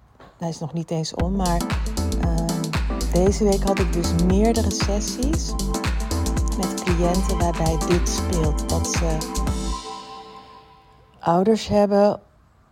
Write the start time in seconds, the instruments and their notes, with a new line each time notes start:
1.20 analog synth bass A1, synth arpeggio sound G3, kick
1.35 synth arpeggio sound A3
1.46 analog synth bass G1, synth arpeggio sound B3, open hi-hat
1.60 synth keys G3 B3 C4 E4 A4, synth arpeggio sound A3, closed hi-hat
1.71 synth arpeggio sound G3, kick, clap
1.86 synth arpeggio sound A3, closed hi-hat
1.97 analog synth bass E2, synth keys G3 B3 C4 E4 A4, synth arpeggio sound G3, open hi-hat
2.12 analog synth bass A1, synth arpeggio sound A3, closed hi-hat
2.23 synth arpeggio sound B3, kick
2.38 synth arpeggio sound A3, closed hi-hat
2.49 synth keys G3 B3 C4 E4 A4, synth arpeggio sound G3, open hi-hat
2.64 synth arpeggio sound A3, closed hi-hat
2.75 synth arpeggio sound G3, kick, clap
2.90 synth keys G3 B3 C4 E4 G4, synth arpeggio sound A3
3.01 analog synth bass A1, synth arpeggio sound B3, open hi-hat
3.16 synth arpeggio sound A3, closed hi-hat
3.26 analog synth bass A1, synth arpeggio sound G3, kick
3.41 synth arpeggio sound A3
3.52 analog synth bass G1, synth arpeggio sound G3, open hi-hat
3.67 synth keys G3 B3 C4 E4 G4, synth arpeggio sound A3, closed hi-hat
3.78 synth arpeggio sound B3, kick, clap
3.93 synth arpeggio sound A3, closed hi-hat
4.04 analog synth bass E2, synth keys G3 B3 C4 E4 A4, synth arpeggio sound G3, open hi-hat
4.19 analog synth bass A1, synth arpeggio sound A3, closed hi-hat
4.30 synth arpeggio sound G3, kick
4.45 synth arpeggio sound A3, closed hi-hat
4.56 analog synth bass E2, synth arpeggio sound B3, open hi-hat
4.71 synth arpeggio sound A3, closed hi-hat
4.82 synth arpeggio sound G3, kick, clap
4.97 synth arpeggio sound A3
5.08 synth arpeggio sound G3, open hi-hat
5.22 analog synth bass A1, synth arpeggio sound A3, closed hi-hat
5.33 analog synth bass A1, synth arpeggio sound B3, analog synth pad A4 G5 B5 C6, kick, maracas
5.48 synth arpeggio sound A3, maracas
5.59 analog synth bass G1, synth arpeggio sound G3, open hi-hat
5.74 synth keys G3 B3 C4 E4 A4, synth arpeggio sound A3, closed hi-hat, maracas
5.85 synth arpeggio sound G3, kick, clap, maracas
6.00 synth arpeggio sound A3, closed hi-hat, maracas
6.11 analog synth bass E2, synth keys G3 B3 C4 E4 A4, synth arpeggio sound B3, open hi-hat
6.26 analog synth bass A1, synth arpeggio sound A3, closed hi-hat, maracas
6.37 synth arpeggio sound G3, kick, maracas
6.52 synth arpeggio sound A3, closed hi-hat, maracas
6.63 synth keys G3 B3 C4 E4 A4, synth arpeggio sound G3, open hi-hat
6.78 synth arpeggio sound A3, closed hi-hat, maracas
6.88 synth arpeggio sound B3, kick, clap, maracas
7.03 synth keys G3 B3 C4 E4 G4, synth arpeggio sound A3, maracas
7.14 analog synth bass A1, synth arpeggio sound G3, open hi-hat
7.29 synth arpeggio sound A3, closed hi-hat, maracas
7.40 analog synth bass A1, synth arpeggio sound G3, kick, maracas
7.55 synth arpeggio sound A3, clap, maracas
7.66 analog synth bass G1, synth arpeggio sound B3, kick, open hi-hat
7.81 synth keys G3 B3 C4 E4 G4, synth arpeggio sound A3, closed hi-hat, maracas
7.91 synth arpeggio sound G3, kick, clap, maracas
8.07 synth arpeggio sound A3, closed hi-hat, maracas
8.17 analog synth bass E2, synth keys G3 B3 C4 E4 A4, synth arpeggio sound G3, open hi-hat
8.33 analog synth bass A1, synth arpeggio sound A3, closed hi-hat, maracas
8.44 synth arpeggio sound B3, kick, maracas
8.59 synth arpeggio sound A3, closed hi-hat, maracas
8.69 analog synth bass E2, synth arpeggio sound G4, open hi-hat
8.85 synth arpeggio sound B3, closed hi-hat, maracas
8.95 synth arpeggio sound B3, kick, clap, maracas
9.10 synth arpeggio sound A3, closed hi-hat, maracas
9.21 synth arpeggio sound B3, open hi-hat
9.35 analog synth bass A1, synth arpeggio sound G3, closed hi-hat, maracas
9.46 analog synth bass A1, synth keys G3 B3 C4 E4 A4, synth arpeggio sound G3, analog synth pad A4 G5 B5 C6, kick, crash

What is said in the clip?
hij is nog niet eens om, maar ehm, deze week had ik dus meerdere sessies met cliënten waarbij dit speelt. Dat ze ouders hebben